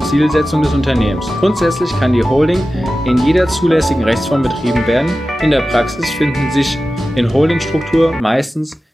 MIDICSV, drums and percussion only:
0, 0, Header, 1, 2, 480
1, 0, Start_track
1, 0, Key_signature, 2, "major"
1, 0, Tempo, 317460
1, 1441, Time_signature, 4, 2, 24, 8
1, 12400, End_track
2, 0, Start_track
2, 0, Title_t, "Drums"
2, 3, Note_on_c, 9, 38, 74
2, 3, Note_on_c, 9, 44, 57
2, 3, Note_on_c, 9, 51, 76
2, 154, Note_off_c, 9, 38, 0
2, 154, Note_off_c, 9, 44, 0
2, 154, Note_off_c, 9, 51, 0
2, 483, Note_on_c, 9, 51, 69
2, 634, Note_off_c, 9, 51, 0
2, 959, Note_on_c, 9, 38, 81
2, 959, Note_on_c, 9, 44, 61
2, 959, Note_on_c, 9, 51, 70
2, 1111, Note_off_c, 9, 38, 0
2, 1111, Note_off_c, 9, 44, 0
2, 1111, Note_off_c, 9, 51, 0
2, 1265, Note_on_c, 9, 51, 48
2, 1416, Note_off_c, 9, 51, 0
2, 1441, Note_on_c, 9, 51, 67
2, 1593, Note_off_c, 9, 51, 0
2, 1922, Note_on_c, 9, 38, 73
2, 1922, Note_on_c, 9, 44, 70
2, 1922, Note_on_c, 9, 51, 76
2, 2073, Note_off_c, 9, 38, 0
2, 2073, Note_off_c, 9, 44, 0
2, 2073, Note_off_c, 9, 51, 0
2, 2398, Note_on_c, 9, 51, 73
2, 2549, Note_off_c, 9, 51, 0
2, 2878, Note_on_c, 9, 38, 70
2, 2878, Note_on_c, 9, 44, 61
2, 2878, Note_on_c, 9, 51, 70
2, 3029, Note_off_c, 9, 38, 0
2, 3029, Note_off_c, 9, 44, 0
2, 3029, Note_off_c, 9, 51, 0
2, 3358, Note_on_c, 9, 51, 73
2, 3509, Note_off_c, 9, 51, 0
2, 3838, Note_on_c, 9, 38, 78
2, 3838, Note_on_c, 9, 44, 71
2, 3838, Note_on_c, 9, 51, 78
2, 3989, Note_off_c, 9, 38, 0
2, 3989, Note_off_c, 9, 44, 0
2, 3989, Note_off_c, 9, 51, 0
2, 4319, Note_on_c, 9, 51, 75
2, 4470, Note_off_c, 9, 51, 0
2, 4791, Note_on_c, 9, 38, 73
2, 4791, Note_on_c, 9, 44, 57
2, 4791, Note_on_c, 9, 51, 76
2, 4942, Note_off_c, 9, 38, 0
2, 4942, Note_off_c, 9, 44, 0
2, 4942, Note_off_c, 9, 51, 0
2, 5097, Note_on_c, 9, 51, 55
2, 5248, Note_off_c, 9, 51, 0
2, 5272, Note_on_c, 9, 51, 67
2, 5424, Note_off_c, 9, 51, 0
2, 5755, Note_on_c, 9, 38, 78
2, 5755, Note_on_c, 9, 44, 61
2, 5755, Note_on_c, 9, 51, 81
2, 5907, Note_off_c, 9, 38, 0
2, 5907, Note_off_c, 9, 44, 0
2, 5907, Note_off_c, 9, 51, 0
2, 6234, Note_on_c, 9, 51, 70
2, 6385, Note_off_c, 9, 51, 0
2, 6710, Note_on_c, 9, 44, 55
2, 6861, Note_off_c, 9, 44, 0
2, 6871, Note_on_c, 9, 38, 61
2, 7022, Note_off_c, 9, 38, 0
2, 7027, Note_on_c, 9, 38, 94
2, 7178, Note_off_c, 9, 38, 0
2, 7192, Note_on_c, 9, 36, 77
2, 7192, Note_on_c, 9, 49, 80
2, 7343, Note_off_c, 9, 49, 0
2, 7344, Note_off_c, 9, 36, 0
2, 7672, Note_on_c, 9, 38, 68
2, 7672, Note_on_c, 9, 44, 61
2, 7672, Note_on_c, 9, 51, 74
2, 7823, Note_off_c, 9, 38, 0
2, 7823, Note_off_c, 9, 44, 0
2, 7823, Note_off_c, 9, 51, 0
2, 8147, Note_on_c, 9, 51, 68
2, 8298, Note_off_c, 9, 51, 0
2, 8634, Note_on_c, 9, 38, 63
2, 8634, Note_on_c, 9, 44, 58
2, 8634, Note_on_c, 9, 51, 65
2, 8785, Note_off_c, 9, 38, 0
2, 8785, Note_off_c, 9, 44, 0
2, 8785, Note_off_c, 9, 51, 0
2, 8941, Note_on_c, 9, 51, 43
2, 9092, Note_off_c, 9, 51, 0
2, 9119, Note_on_c, 9, 51, 60
2, 9270, Note_off_c, 9, 51, 0
2, 9594, Note_on_c, 9, 38, 67
2, 9594, Note_on_c, 9, 44, 71
2, 9594, Note_on_c, 9, 51, 74
2, 9746, Note_off_c, 9, 38, 0
2, 9746, Note_off_c, 9, 44, 0
2, 9746, Note_off_c, 9, 51, 0
2, 9899, Note_on_c, 9, 51, 51
2, 10050, Note_off_c, 9, 51, 0
2, 10066, Note_on_c, 9, 38, 43
2, 10066, Note_on_c, 9, 51, 73
2, 10218, Note_off_c, 9, 38, 0
2, 10218, Note_off_c, 9, 51, 0
2, 10372, Note_on_c, 9, 36, 47
2, 10523, Note_off_c, 9, 36, 0
2, 10550, Note_on_c, 9, 38, 75
2, 10550, Note_on_c, 9, 44, 47
2, 10550, Note_on_c, 9, 51, 67
2, 10701, Note_off_c, 9, 38, 0
2, 10701, Note_off_c, 9, 44, 0
2, 10701, Note_off_c, 9, 51, 0
2, 10845, Note_on_c, 9, 51, 46
2, 10996, Note_off_c, 9, 51, 0
2, 11027, Note_on_c, 9, 51, 60
2, 11179, Note_off_c, 9, 51, 0
2, 11506, Note_on_c, 9, 38, 74
2, 11506, Note_on_c, 9, 44, 54
2, 11506, Note_on_c, 9, 51, 68
2, 11657, Note_off_c, 9, 38, 0
2, 11657, Note_off_c, 9, 44, 0
2, 11657, Note_off_c, 9, 51, 0
2, 11811, Note_on_c, 9, 51, 50
2, 11962, Note_off_c, 9, 51, 0
2, 11993, Note_on_c, 9, 51, 72
2, 12144, Note_off_c, 9, 51, 0
2, 12400, End_track
0, 0, End_of_file